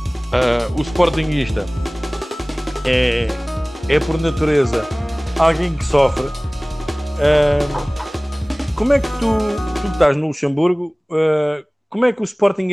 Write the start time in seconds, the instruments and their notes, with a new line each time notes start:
0.05 808-style bass A1, synth texture E6, kick, ride
0.15 snare
0.24 ride
0.33 ambient pad A3 C4 E4 G4 A4, kick
0.42 snare, ride
0.51 snare
0.60 open hi-hat
0.69 kick
0.78 808-style bass A1, ride
0.87 snare
0.95 808-style bass A1, snare, ride
1.05 snare, ride
1.13 808-style bass G1, snare, ride
1.23 snare
1.32 ride
1.41 ride
1.49 808-style bass A1, kick, ride
1.59 snare
1.67 ride
1.77 kick
1.86 snare, ride
1.95 snare
2.03 snare, ride
2.13 snare, ride
2.22 snare, ride
2.31 snare, ride
2.40 808-style bass G1, snare, ride
2.49 snare, ride
2.58 snare, ride
2.67 snare, ride
2.76 snare, ride
2.85 snare, ride
2.93 808-style bass A#1, synth texture D#6, kick, ride, tambourine
3.03 snare, closed hi-hat
3.11 ride, tambourine
3.20 ambient pad A#3 C#4 F4 G#4 A#4, kick, snare
3.28 tenor saxophone C#4, snare, ride, tambourine
3.39 snare
3.47 tenor saxophone D#4, open hi-hat, tambourine
3.57 kick
3.64 ride, tambourine
3.75 snare
3.83 808-style bass B1, ride, tambourine
3.93 snare
4.01 snare, ride, tambourine
4.11 snare
4.19 ride, tambourine
4.29 ride
4.37 kick, ride, tambourine
4.46 snare
4.55 ride, tambourine
4.64 tenor saxophone A#3, kick
4.72 tenor saxophone D#4, snare, ride, tambourine
4.82 snare
4.90 808-style bass C#2, tenor saxophone A#3, snare, ride, tambourine
5.00 kick
5.09 ride, tambourine
5.17 snare
5.26 808-style bass A#1, snare, ride, tambourine
5.36 snare, tambourine
5.44 snare, ride, tambourine
5.53 snare, tambourine
5.63 snare, ride, tambourine
5.81 808-style bass D#1, kick, ride, tambourine
5.90 snare, closed hi-hat
5.98 ride, tambourine
6.07 ambient pad D#4 F#4 A#4 C#5 D#5, kick, snare
6.16 snare, ride, tambourine
6.26 snare
6.35 open hi-hat, tambourine
6.44 kick
6.52 808-style bass D#1, ride, tambourine
6.62 snare
6.70 808-style bass D#1, ride, tambourine
6.80 snare
6.88 808-style bass C#2, snare, ride, tambourine
6.98 snare
7.05 ride, tambourine
7.16 ride
7.24 808-style bass D#1, kick, ride, tambourine
7.34 snare
7.42 ride, tambourine
7.52 kick
7.60 snare, ride, tambourine
7.70 snare
7.78 snare, ride, tambourine
7.88 kick
7.96 snare, ride, tambourine
8.05 snare, tambourine
8.13 808-style bass C#2, snare, ride, tambourine
8.24 snare
8.32 snare, open hi-hat, tambourine
8.41 kick
8.50 snare, ride, tambourine
8.59 snare, ride
8.68 808-style bass G#1, kick, ride, tambourine
8.77 snare, closed hi-hat
8.86 ride, tambourine
8.95 ambient pad G#3 B3 D#4 F#4 G#4, kick, snare
9.03 tenor saxophone B3, snare, ride, tambourine
9.13 snare
9.22 tenor saxophone C#4, open hi-hat, tambourine
9.31 kick
9.39 tenor saxophone C#4, ride, tambourine
9.48 snare
9.57 808-style bass A#1, tenor saxophone F#4, ride, tambourine
9.67 snare
9.75 snare, ride, tambourine
9.85 snare
9.94 ride, tambourine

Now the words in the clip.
Uh, o Sportingista é, é por natureza alguém que sofre, como é que tu, tu que estás no Luxemburgo, uh, como é que o Sporting